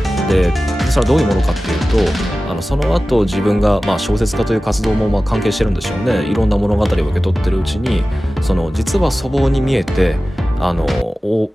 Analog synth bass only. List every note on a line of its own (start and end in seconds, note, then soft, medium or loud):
0.05 0.20 C#2 medium
0.30 0.46 D2 loud
0.55 0.71 D2 loud
1.06 1.21 D2 medium
1.31 1.46 D3 loud
1.69 1.76 D2 medium
1.81 1.89 D3 loud
2.07 2.14 D2 loud
2.19 2.27 F#1 medium
2.32 2.47 G1 loud
2.70 2.84 G1 medium
2.82 2.98 A#1 loud
3.07 3.31 G1 medium
3.58 3.73 G1 medium
3.83 3.91 G2 loud
4.08 4.16 G1 medium
4.21 4.29 F#1 medium
4.33 4.49 G1 loud
4.71 4.79 G1 loud
4.84 4.99 F1 loud
5.09 5.32 G1 medium
5.59 5.75 F1 medium
5.84 6.00 G1 loud
6.10 6.41 D2 loud
6.73 6.81 D2 loud
6.85 7.01 D2 medium
7.11 7.34 F2 medium
7.61 7.77 D2 loud
7.86 7.94 D3 loud
8.11 8.19 D2 medium
8.24 8.32 C#2 medium
8.37 8.52 D2 loud
8.74 8.82 D2 medium
8.87 9.03 D2 loud
9.12 9.36 C2 medium
9.63 9.78 D2 medium
9.88 10.03 C2 medium
10.13 10.29 F#1 medium
10.38 10.54 G1 loud
10.76 10.90 G1 loud
10.89 11.02 A#1 loud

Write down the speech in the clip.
でそれはどういうものかっていうとあのその後自分が、まあ、小説家という活動もまあ関係してるんでしょうねいろんな物語を受け取ってるうちにその実は祖母に見えてあの